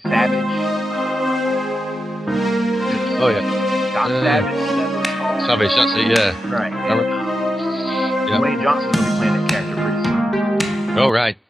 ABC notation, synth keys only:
X:1
M:4/4
L:1/8
Q:1/4=108
K:Fm
V:1 name="Synth keys" clef=bass
[E,A,F]8 | [E,,C,G,E]6- [E,,C,G,E] [D,G,E]- | [D,G,E]6- [D,G,E] [D,G,E] | [C,G,=E]8 |
[E,A,F] [E,A,F] [E,A,F] [E,A,F] [E,A,B,] [E,A,G] [E,A,F] [E,A,F] |]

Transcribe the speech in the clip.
Savage. Uh, there's a, oh yeah. Doc Savage, is that what it's called? Savage, that's it, yeah. Right. And, um, yeah. Dwayne Johnson is going to be playing that character pretty soon. Oh right.